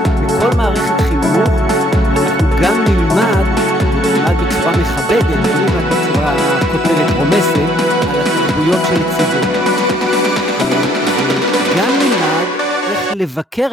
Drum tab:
HH |x-x-o-x-x-x-o-x-x-x-o-x-x-x-o-x-|x-x-o-x-x-x-o-x-x-x-o-x-x-x-o-x-|x-x-o-x-x-x-o-x-x-x-o-x-x-x-o-x-|x-x-o-x-x-x-o-x-x-x-o-x-x-x-o-x-|
SD |o-----o-----o---o-----------o---|o-----------o---o-----o-----o---|o-----o-----o---o-----------o---|o---o---o---o---o---o---o---o---|
BD |o-------o-------o-------o-------|o-------o-------o-------o-------|o-------o-------o-------o-------|o-------o-------o-------o-------|

HH |x-x-o-x-x-x-o-x-x-x-o-x-x-x-o-x-|x-x-o-x-x-x-o-x-x-x-o-x-x-x-o-x-|x-x-o-x-x-x-o-x-----------------|
SD |o---o---o---o---o---o---o---o---|o-o-o-o-o-o-o-o-o-o-o-o-o-o-o-o-|oooooooooooooooo----------------|
BD |o-------o-------o-------o-------|o-------o-------o-------o-------|o-------o-----------------------|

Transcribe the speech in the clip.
בכל מערכת חינוך אנחנו גם נלמד ונלמד בצורה מכבדת, לא נלמד בצורה קוטלת רומסת, על התרבויות שלצידנו, אמ, וגם נלמד איך לבקר